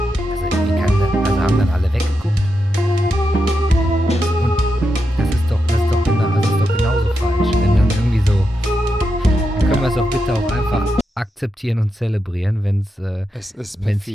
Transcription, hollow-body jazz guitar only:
0.53 G#3 D#4
1.13 G3 C4 D#4
1.50 D3 A3 C4 F#4
3.34 G3 D4 F4 A#4
4.81 E3 D4 G#4 C#5
5.18 D#3 A#3 D4 G4
6.06 D#3 A#3 D4 G4
7.40 F3 A3 D#4
7.78 F3 A3 D#4
9.26 F3 G#3 D#4
9.62 D#3 G#3 C4
10.73 G#3 D4 G4

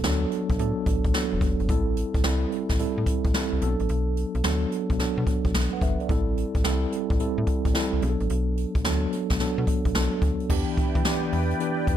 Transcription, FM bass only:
0.04 D2
0.50 B1
0.59 A2
0.87 A1
1.05 A1
1.32 E1
1.41 F#1
1.60 G1
1.69 A1
2.15 A1
2.24 C2
2.70 A1
2.80 A2
2.98 A2
3.25 A1
3.52 C2
3.62 B1
3.80 A1
3.89 B1
4.35 B1
4.44 D2
4.90 B1
4.99 B2
5.18 B2
5.45 B1
5.55 B1
5.82 G1
6.09 A1
6.55 A1
6.65 C2
7.10 A1
7.20 A2
7.38 A2
7.65 A1
7.93 C2
8.02 B1
8.21 A1
8.30 B1
8.75 B1
8.85 D2
9.31 B1
9.40 B2
9.58 B2
9.85 B1
9.95 B1
10.22 D2
10.50 E2
10.78 E3
10.95 E3
11.33 E2
11.88 E2

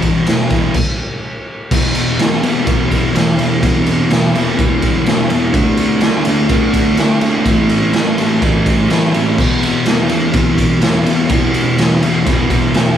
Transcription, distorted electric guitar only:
Already playing: E2
0.04 B2 E3
0.27 E2 B2
0.31 E3
0.51 E3
0.55 B2
1.71 E2 B2 E3
2.18 E2 B2 E3
2.42 E2 B2 E3
2.65 E2 B2 E3
3.14 E2 B2 E3
3.38 E2 B2 E3
3.63 E2 B2 E3
4.10 E2 B2 E3
4.35 E2 B2 E3
4.58 E2 B2 E3
5.06 E2 B2 E3
5.31 E2 B2 E3
5.53 D3 A3 D4
6.03 D3 A3 D4
6.27 D3 A3 D4
6.50 D3 A3 D4
6.98 D3 A3 D4
7.22 D3 A3 D4
7.46 A2 E3 A3
7.93 A2 E3 A3
8.18 A2 E3 A3
8.43 A2 E3 A3
8.90 A2 E3 A3
9.14 A2 E3 A3
9.39 E2 B2 E3
9.87 E2 B2 E3
10.11 E2 B2 E3
10.34 E2 B2 E3
10.82 E2 B2 E3
11.06 E2 B2 E3
11.30 E2 B2 E3
11.78 E2 B2 E3
12.03 E2 B2 E3
12.26 E2 B2 E3
12.74 E2 B2 E3

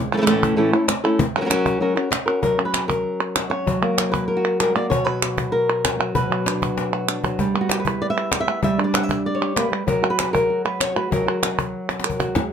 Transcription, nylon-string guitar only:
0.13 E3 A3 C#4 E4 A4
0.17 E3 A3 C#4 E4 A4
0.21 E3 A3 C#4 E4 A4
0.26 A2 E3 A3 C#4 E4 A4
0.56 A2 E3 A3 C#4 E4 A4
0.73 A3 C#4 E4 A4
0.88 muted nylon-string guitar stroke
1.04 A3 C#4 E4 A4
1.19 muted nylon-string guitar stroke
1.37 F#3 C#4 F#4 A#4
1.41 F#3 C#4 F#4 A#4
1.45 F#3 C#4 F#4 A#4
1.50 F#3 C#4 F#4 A#4
1.80 F#3 C#4 F#4 A#4
1.96 C#4 F#4 A#4
2.11 muted nylon-string guitar stroke
2.26 C#4 F#4 A#4
2.42 F#3 A#4
2.58 C#4
2.65 B4
2.88 A#4
3.36 F#4
3.50 C#4 C#5
3.66 F#3
3.82 A#3
4.12 B4
4.28 A#4
4.37 F#4
4.60 G3 A#4
4.75 A#3 D5
4.90 B2 C#5
5.04 F#3 B4
5.52 A#4
5.99 F#3
6.15 B2 B4
6.30 F#3
6.46 D4
6.63 F#4
6.93 F#4
7.08 D4
7.24 F#3
7.39 G3
7.54 B3
7.61 F#4
7.71 G4
7.80 B4
7.86 E4
8.02 D5
8.10 E5
8.34 D5
8.40 E5
8.47 B3
8.63 G3 E5
8.78 D4
8.84 D5
8.96 F#5
9.03 E5
9.26 D5
9.35 C#5
9.41 G4
9.56 A#3 B4
9.72 G3
9.87 F#3 A#4
10.02 F#4
10.10 B4
10.33 A#4
10.50 F#4
10.65 B4
10.81 C#5
10.96 F#4 B4
11.11 F#3 A#4
11.26 F#4
11.43 F#4
12.05 A#4
12.19 F#4
12.36 muted nylon-string guitar stroke

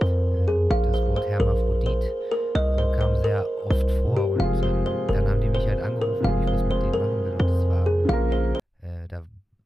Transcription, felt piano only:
4.36 C3 F3
4.40 G#3 F4
4.44 G#4
6.20 C3 F3
6.24 G#3 F4
6.28 G#4
8.05 C#3 F3
8.09 A#3 F4
8.13 A#4

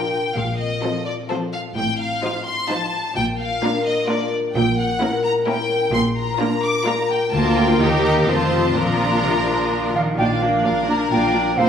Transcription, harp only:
Already playing: A#2 F3 D4 F4 A#4
0.12 D4
0.35 A#2
0.59 C4
0.82 A4
1.06 F4
1.29 A4
1.53 C4
1.76 A2
2.00 D#4
2.24 C5
2.47 F4
2.70 C5
2.94 D#4
3.16 A#2
3.40 D4
3.62 A#4
3.85 F4
4.09 A#4
4.32 D4
4.55 A#2
4.78 C#4
5.01 A#4
5.24 E4
5.48 A#4
5.71 C#4
5.94 A#2
6.17 D4
6.40 A#4
6.63 F4
6.87 A#4
7.10 D4
7.33 D3
7.56 F4 A#4
7.80 D#3
8.03 D#4 G4
8.27 F2
8.51 C4 F4
8.75 A#2
8.98 F3
9.46 D4
9.70 F4
9.94 F3
10.17 A#2
10.33 A#3
10.49 F3
10.65 D4
10.80 F4
10.95 D4
11.11 F4
11.26 F3
11.42 A#3
11.57 A#2

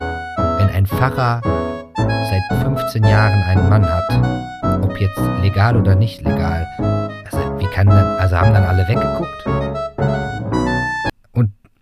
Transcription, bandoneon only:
Already playing: F#5
0.36 E5
0.62 D#5
0.90 C#5
1.16 B4
1.42 C#5
1.95 A5
2.09 G#5
2.49 F#5
2.76 E5
3.03 A5
3.16 G#5
3.56 F#5
3.82 E5
4.09 G#5
4.23 F#5
4.63 E5
4.89 D#5
6.29 G#5
6.43 F#5
6.82 E5
7.09 D#5
7.36 C#5
7.63 B4
7.90 E5
8.43 G#5
8.55 F#5
8.95 E5
9.22 D#5
9.47 C#5
9.60 D#5
9.74 E5
10.01 F#5
10.07 E5
10.13 F#5
10.53 B5
10.66 A5
11.05 G#5

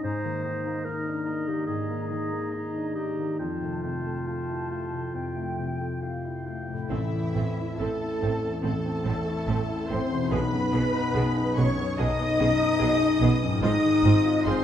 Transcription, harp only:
Already playing: G#3 D#4
0.03 G#2
0.24 D#3
0.44 A#3
0.65 D#4
0.85 A#4
1.06 D#4
1.27 A#3
1.47 D#3
1.68 G#2
1.89 A#3
2.11 D#3
2.32 D#4
2.75 D#4
2.96 A#3
3.18 D#3
3.40 F2
3.61 C3
3.84 A3
4.05 F4
4.27 G4
4.49 F4
4.70 A3
4.93 C3
5.14 F2
5.37 A3
5.59 C3
5.81 F4
6.02 G4
6.25 F4
6.47 A3
6.69 A2 C3
6.78 C4
6.82 E4
6.87 A4
10.14 B2
10.19 B3
10.23 D#4
10.27 G#4
13.45 G#2
13.50 C4
13.54 F4
13.59 G#4

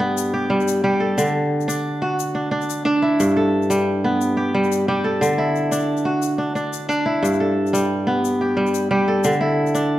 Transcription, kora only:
Already playing: G2 G3 D4 A4
0.00 B3
0.34 G4
0.50 G3
0.84 G3 G4
1.00 A4
1.18 D3
1.68 D4
2.02 F#4
2.35 D4
2.51 D4
2.85 D4
3.02 E4
3.20 G2
3.37 A4
3.70 G3
4.04 B3
4.37 G4
4.55 G3
4.88 G3 G4
5.04 A4
5.21 D3
5.38 E4
5.71 D4
6.05 F#4
6.38 D4
6.55 D4
6.89 D4
7.06 E4
7.23 G2
7.40 A4
7.73 G3
8.07 B3
8.41 G4
8.57 G3
8.91 G3 G4
9.08 A4
9.25 D3
9.41 E4
9.75 D4

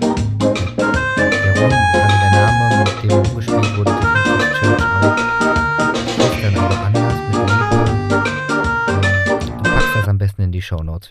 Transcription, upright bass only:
Already playing: A#1
0.17 G#1
0.56 A#1
0.94 G#1
1.17 F1
1.32 G1
1.55 G#1
1.70 F1
2.09 G#1
2.47 C2
2.71 A#1
2.86 A1
3.24 A#1
3.63 C2
4.02 D2
4.25 A#1
4.40 D2
4.79 D#2
5.17 A#1
5.56 D2
5.79 C2
5.94 A#1
6.32 A#1
6.71 C2
7.10 D2
7.33 A#1
7.48 G#1
7.87 G1
8.25 D2
8.64 A#1
8.88 D2
9.03 C2
9.26 A1
9.41 A#1
9.80 D2

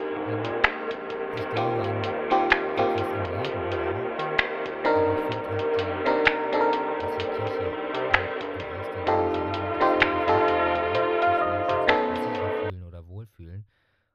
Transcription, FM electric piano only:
Already playing: A#2 A#3 C4 D4 D#4 G4 A#4
1.56 D#3 A#3 C4 F4 G4
2.30 D#3 A#3 C4 F4 G4
2.77 D#3 A#3 C4 F4 G4
4.84 C3 C4 D4 D#4 A#4
6.05 C3 C4 D4 D#4 A#4
6.52 C3 C4 D4 D#4 A4
6.61 A#4
9.07 C3 C4 D#4 F4 G4 A4
9.80 C3 C4 D#4 F4 G4 C5
10.27 C3 C4 D#4 F4 G4 A4
10.95 C5
11.22 F5
11.41 D#5
11.69 C5
11.87 B2 B3 C#4 D#4 A4

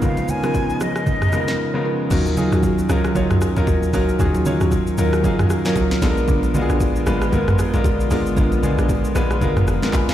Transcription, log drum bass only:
2.11 D#2
2.52 D#2
2.89 C#2
3.15 C#2
3.57 D#2
3.67 D#2
3.93 C#2
4.20 D#2
4.61 D#2
4.98 D#2
5.76 C#2
6.02 A#1
6.28 A#1
6.70 A#1
7.07 G#1
7.32 G#1
7.74 A#1
7.85 A#1
8.11 G#1
8.37 A#1
8.78 A#1
9.15 A#1
9.57 G#1
9.67 F1
9.93 A#1
10.09 G#1

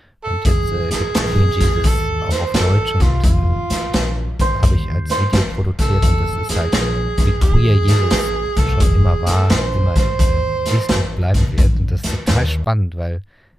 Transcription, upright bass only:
0.45 F1
0.91 A1
1.16 A#1
1.60 A1
1.84 D#2
2.54 A1
3.00 C2
3.24 F1
3.70 A1
3.94 A#1
4.40 A1
4.63 D#2
5.33 A1
5.79 C2
6.03 F1
6.49 A1
6.72 A#1
7.18 A1
7.41 D#2
8.12 A1
8.56 C2
8.80 F1
9.27 A1
9.50 A#1
9.96 A1
10.19 D#2
10.89 A1
11.34 C2
11.58 A#1
12.04 D2
12.28 D#2

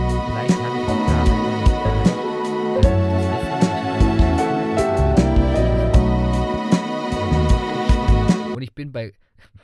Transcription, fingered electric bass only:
Already playing: B1
0.29 muted fingered electric bass stroke
0.88 muted fingered electric bass stroke
1.08 D#2
1.66 muted fingered electric bass stroke
1.85 G#1
2.83 F#2
3.43 muted fingered electric bass stroke
4.01 muted fingered electric bass stroke
4.19 E2
4.79 muted fingered electric bass stroke
4.98 C#2
5.18 C2
5.37 C2
5.57 A#1
5.95 B1
6.54 muted fingered electric bass stroke
7.12 muted fingered electric bass stroke
7.31 D#2
7.89 muted fingered electric bass stroke
8.08 G#1

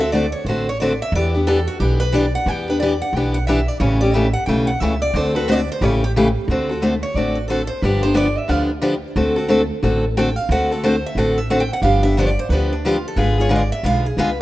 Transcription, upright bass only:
Already playing: D2
0.45 A1
1.12 E2
1.80 B1
2.46 E2
3.13 B1
3.80 A1
4.47 B1
4.81 C#2
5.14 D2
5.81 A1
6.48 D2
7.14 A1
7.82 G1
8.49 D2
9.16 D2
9.83 A1
10.49 D2
11.15 A1
11.82 G1
12.49 D2
13.16 G#1
13.83 B1
14.17 C#2

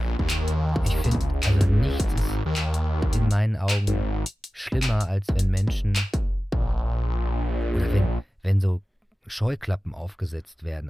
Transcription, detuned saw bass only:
Already playing: A#1
0.19 D#2
1.04 C#2
1.43 C#2
1.99 G#1
2.46 D#2
3.87 G#1
6.52 A#1

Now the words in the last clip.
ich finde, also nichts ist in meinen Augen schlimmer, als wenn Menschen oder wenn, wenn so Scheuklappen aufgesetzt werden.